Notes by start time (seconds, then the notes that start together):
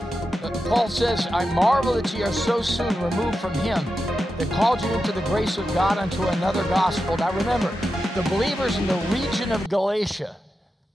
Already playing: C3 F3 G#3 F4 G#4 F5, riser
0.01 F1 G#3, closed hi-hat
0.11 F1 C4, open hi-hat
0.22 F1 F4, closed hi-hat
0.33 F3, kick, snare, closed hi-hat
0.43 F1 G#3 F4 C#5, closed hi-hat
0.54 F1 C4, open hi-hat
0.65 F1 F4 C5 D#5, closed hi-hat
0.76 F3, kick, snare, closed hi-hat
0.86 F1 G#3, closed hi-hat
0.97 F1 C4, open hi-hat
1.08 F1 F4 F5 G#5, closed hi-hat
1.19 F3, kick, snare, closed hi-hat
1.29 F1 G#3, closed hi-hat
1.40 F2 C4 G5 A#5, open hi-hat
1.51 F1 F4, closed hi-hat
1.61 D#3 G3 A#3 G4 D#5, kick, snare, closed hi-hat
1.72 F1 G3, closed hi-hat
1.83 F1 A#3, open hi-hat
1.93 F1 D#4, closed hi-hat
2.04 D#3, kick, snare, closed hi-hat
2.15 F1 G3 D#4 C5, closed hi-hat
2.26 F1 A#3, open hi-hat
2.36 F1 D#4 A#4 C#5, closed hi-hat
2.47 D#3, kick, snare, closed hi-hat
2.58 F1 G3, closed hi-hat
2.69 F1 A#3, open hi-hat
2.79 F1 D#4 D#5 G5, closed hi-hat
2.90 D#3, kick, snare, closed hi-hat
3.01 F1 G3, closed hi-hat
3.11 F2 A#3 F5 G#5, open hi-hat
3.22 F1 D#4, closed hi-hat
3.33 C#3 F3 G#3 F4 C#5 F5, kick, snare, closed hi-hat
3.44 F1 G#3, closed hi-hat
3.54 F1 C#4, open hi-hat
3.65 F1 F4, closed hi-hat
3.76 F3, kick, snare, closed hi-hat
3.86 F1 G#3 F4 C#5, closed hi-hat
3.97 F1 C#4, open hi-hat
4.08 F1 F4 C5 D#5, closed hi-hat
4.18 F3, kick, snare, closed hi-hat
4.29 F1 G#3, closed hi-hat
4.40 F1 C#4, open hi-hat
4.51 F1 F4 F5 G#5, closed hi-hat
4.61 F3, kick, snare, closed hi-hat
4.72 F1 G#3, closed hi-hat
4.83 F2 C#4 C#5 A#5, open hi-hat
4.94 F1 F4, closed hi-hat
5.04 C3 D#3 G3 D#4 C5 D#5, kick, snare, closed hi-hat
5.15 F1 G3, closed hi-hat
5.26 F1 C4, open hi-hat
5.36 F1 D#4, closed hi-hat
5.47 D#3, kick, snare, closed hi-hat
5.58 F1 G3 D#4 C5, closed hi-hat
5.68 F1 C4, open hi-hat
5.79 F1 D#4 A#4 C#5, closed hi-hat
5.90 D#3, kick, snare, closed hi-hat
6.01 F1 G3, closed hi-hat
6.11 F1 C4, open hi-hat
6.22 F1 D#4 C5 D#5, closed hi-hat
6.33 D#3, kick, snare, closed hi-hat
6.43 F1 G3, closed hi-hat
6.54 F2 C4 A#4 C#5, open hi-hat
6.65 F1 D#4, closed hi-hat
6.76 F3 G#3 F4 G#4 F5, kick, snare, closed hi-hat
6.86 F1 G#3, closed hi-hat
6.97 F1 C4, snare, open hi-hat
7.08 F1 F4, closed hi-hat
7.19 F3, kick, snare, closed hi-hat
7.29 F1 G#3 F4 C#5, closed hi-hat
7.40 F1 C4, snare, open hi-hat
7.51 F1 F4 C5 D#5, closed hi-hat
7.61 F3, kick, snare, closed hi-hat
7.72 F1 G#3, closed hi-hat
7.83 F1 C4, snare, open hi-hat
7.93 F1 F4 F5 G#5, closed hi-hat
8.04 F3, kick, snare, closed hi-hat
8.15 F1 G#3, closed hi-hat
8.26 F2 C4 G5 A#5, snare, open hi-hat
8.36 F1 F4, closed hi-hat
8.47 D#3 G3 A#3 G4 D#5, kick, snare, closed hi-hat
8.58 F1 G3, closed hi-hat
8.69 F1 A#3, snare, open hi-hat
8.79 F1 D#4, closed hi-hat
8.90 D#3, kick, snare, closed hi-hat
9.01 F1 G3 D#4 C5, closed hi-hat
9.11 F1 A#3, snare, open hi-hat
9.22 F1 D#4 A#4 C#5, closed hi-hat
9.33 D#3, kick, snare, closed hi-hat
9.44 F1 G3, closed hi-hat
9.54 F1 A#3, snare, open hi-hat